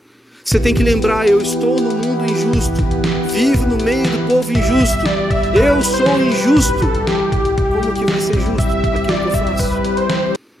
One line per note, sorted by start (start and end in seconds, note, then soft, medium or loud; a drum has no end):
0.52 4.51 E3 medium
0.52 4.51 B3 medium
0.52 4.26 B3 medium
0.52 4.26 E4 medium
0.52 4.26 G4 medium
0.52 4.51 G4 medium
0.52 4.26 B4 medium
0.52 kick loud
0.52 closed hi-hat medium
0.77 kick medium
0.77 closed hi-hat medium
0.89 closed hi-hat medium
1.02 closed hi-hat medium
1.27 closed hi-hat medium
1.40 closed hi-hat soft
1.53 closed hi-hat medium
1.78 closed hi-hat medium
1.90 closed hi-hat medium
2.03 closed hi-hat medium
2.28 closed hi-hat medium
2.41 closed hi-hat medium
2.53 kick loud
2.53 closed hi-hat medium
2.79 kick medium
2.79 closed hi-hat medium
2.91 closed hi-hat medium
3.04 snare medium
3.04 closed hi-hat medium
3.29 closed hi-hat medium
3.42 closed hi-hat soft
3.54 kick medium
3.54 closed hi-hat medium
3.80 closed hi-hat medium
3.92 closed hi-hat medium
4.05 snare loud
4.05 closed hi-hat medium
4.30 closed hi-hat medium
4.42 closed hi-hat medium
4.55 8.29 B2 medium
4.55 8.29 G3 medium
4.55 8.29 E4 medium
4.55 8.29 G4 medium
4.55 5.07 E5 loud
4.55 kick loud
4.55 closed hi-hat medium
4.80 kick medium
4.80 closed hi-hat medium
4.93 closed hi-hat medium
5.05 5.32 D5 loud
5.05 snare loud
5.05 closed hi-hat medium
5.30 5.57 E5 loud
5.30 kick medium
5.30 closed hi-hat medium
5.43 closed hi-hat soft
5.56 5.93 B4 loud
5.56 kick medium
5.56 closed hi-hat medium
5.81 closed hi-hat medium
5.94 6.29 C5 medium
5.94 closed hi-hat medium
6.06 snare loud
6.06 closed hi-hat medium
6.32 6.84 B4 loud
6.32 closed hi-hat medium
6.44 closed hi-hat medium
6.57 kick loud
6.57 closed hi-hat medium
6.82 7.09 A4 medium
6.82 kick medium
6.82 closed hi-hat medium
6.95 closed hi-hat medium
7.07 7.57 G4 medium
7.07 snare medium
7.07 closed hi-hat medium
7.32 kick medium
7.32 closed hi-hat medium
7.45 closed hi-hat soft
7.58 8.29 G4 medium
7.58 kick medium
7.58 closed hi-hat medium
7.83 closed hi-hat medium
7.96 closed hi-hat medium
8.08 snare loud
8.08 closed hi-hat medium
8.33 10.36 G3 medium
8.33 10.36 C4 medium
8.33 10.36 E4 medium
8.33 10.36 G4 medium
8.33 kick medium
8.33 closed hi-hat medium
8.46 closed hi-hat medium
8.58 9.11 E5 loud
8.58 kick loud
8.58 closed hi-hat medium
8.84 kick medium
8.84 closed hi-hat medium
8.96 closed hi-hat medium
9.09 9.36 D5 loud
9.09 snare loud
9.09 closed hi-hat medium
9.34 9.61 E5 loud
9.34 kick medium
9.34 closed hi-hat medium
9.47 closed hi-hat soft
9.59 9.99 B4 loud
9.59 kick medium
9.59 closed hi-hat medium
9.85 closed hi-hat medium
9.97 10.34 C5 medium
9.97 closed hi-hat medium
10.10 snare loud
10.10 closed hi-hat medium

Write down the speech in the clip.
Você tem que lembrar: eu estou no mundo injusto, vivo no meio do povo injusto, eu sou injusto. Como que vai ser justo aquilo que eu faço?